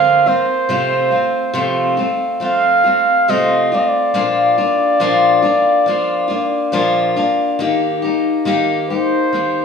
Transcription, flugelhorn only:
Already playing: F5
0.28 C5
2.45 F5
3.30 D#5
3.74 D5
3.79 D#5
3.88 D5
8.89 C5

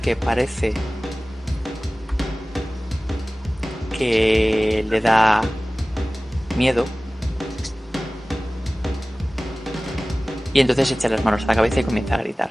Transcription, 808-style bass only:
Already playing: B1
0.22 C2
0.76 C2
1.47 A1
1.84 A1
2.55 B1
3.09 C2
3.81 A1
4.35 A1
4.71 A1
5.43 B1
5.97 C2
6.50 C2
7.22 A1
7.58 A1
8.30 B1
8.84 C2
9.38 A1
10.10 A1
10.46 A1
11.18 B1
11.71 C2

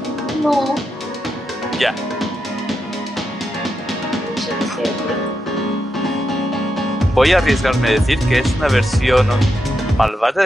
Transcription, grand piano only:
Already playing: F#3 A#3 C#4 D#4
0.17 F#3 A#3 C#4 D#4
0.52 F#3 A#3 C#4 D#4
0.90 A#3 B3 C#4 F#4
1.24 A#3 B3 C#4 F#4
1.62 A#3 B3 C#4 F#4
1.86 G#3 B3 D#4 F4
2.10 G#3 B3 D#4 F4
2.44 G#3 B3 D#4 F4
2.82 G#3 B3 D#4 F4
3.16 F3 G#3 A#3 C#4
3.54 F3 G#3 A#3 C#4
3.78 F#3 A#3 C#4 D#4
4.02 F#3 A#3 C#4 D#4
4.13 F3 G#3 A#3 C#4
4.50 F3 G#3 A#3 C#4
4.74 F#3 A#3 C#4 D#4
4.98 F#3 A#3 C#4 D#4
5.08 F3 G#3 A#3 C#4
5.46 F3 G#3 A#3 C#4
5.56 F3 G#3 A#3 C#4
5.94 F3 G#3 A#3 C#4
6.04 F3 G#3 A#3 C#4
6.29 F3 G#3 A#3 C#4
6.52 F3 G#3 A#3 C#4
6.76 F3 G#3 A#3 C#4
7.00 F3 G#3 A#3 C#4
7.38 F3 G#3 A#3 C#4
7.62 F#3 A#3 C#4 D#4
7.86 F#3 A#3 C#4 D#4
8.20 F#3 A#3 C#4 D#4
8.58 A#3 B3 C#4 F#4
8.92 A#3 B3 C#4 F#4
9.30 A#3 B3 C#4 F#4
9.55 G#3 B3 D#4 F4
9.78 G#3 B3 D#4 F4

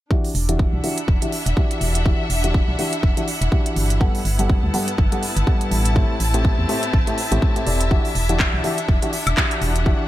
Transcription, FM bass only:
0.35 E1
0.73 B1
1.08 E1
1.46 E1
1.81 E1
2.30 E1
2.68 B1
3.03 E1
3.41 E1
3.76 G1
4.25 G1
4.63 D2
4.98 G1
5.37 G1
5.71 A1
6.20 A1
6.58 E2
6.93 A1
7.32 A1
7.67 E1
8.15 E1
8.54 B1
8.89 E1
9.27 E1
9.62 E1

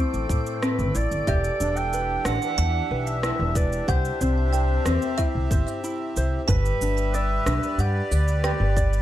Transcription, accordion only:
Already playing: A3 C4 A4
1.28 E3
1.60 D4
1.98 G4
2.45 E5
3.89 C3
4.45 C4
6.49 G3
7.11 B4
7.67 D5

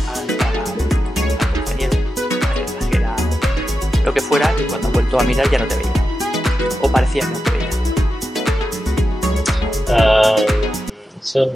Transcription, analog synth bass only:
0.79 C#2
1.16 C#2
1.41 C#2
1.66 F#1
1.80 F#1
1.92 G#1
2.81 D#1
3.18 D#2
3.43 D#1
3.68 G#1
3.82 G#1
3.93 B1
4.83 F#1
5.20 F#1
5.45 F#1
5.70 B1
5.83 B1
5.95 E1
6.84 B1
7.72 B1
7.97 F#1
8.86 C#2
9.23 C#2
9.48 C#2
9.73 F#1
9.87 F#1
9.98 G#1

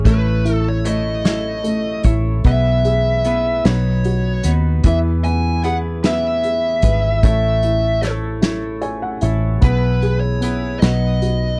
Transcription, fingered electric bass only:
0.05 A1
2.05 A1
2.45 B1
3.65 B1
4.45 D#2
4.84 E2
6.83 G#1
7.24 A1
9.23 A1
9.62 B1
10.82 B1

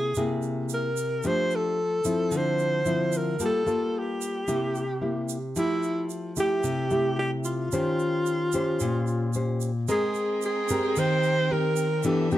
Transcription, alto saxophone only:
Already playing: G#4
0.74 A#4
1.27 C5
1.55 A4
2.37 C5
3.17 A#4
3.45 A4
3.99 G4
5.58 E4
6.40 G4
7.19 G4
7.45 F4
9.91 G#4
10.45 G#4
10.99 C5
11.52 A#4
12.06 A4
12.32 G4

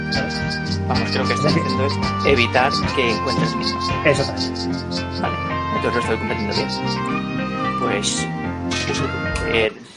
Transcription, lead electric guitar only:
Already playing: G5
0.96 D#5
1.23 D5
1.50 C5
1.91 A#4
2.03 D5
2.45 A#4
2.56 D5
2.83 C5
5.24 D5
5.51 C5
6.05 A4
6.29 A4
6.55 A#4
6.96 C5
7.09 D#5
7.62 D5
8.73 D#5
8.99 F5
9.53 D#5

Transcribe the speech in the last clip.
¿vale? vamos creo que estás que- haciendo es evitar que encuentre al niño Exactamente. vale entonces lo estoy comprendiendo bien pues usa tu poder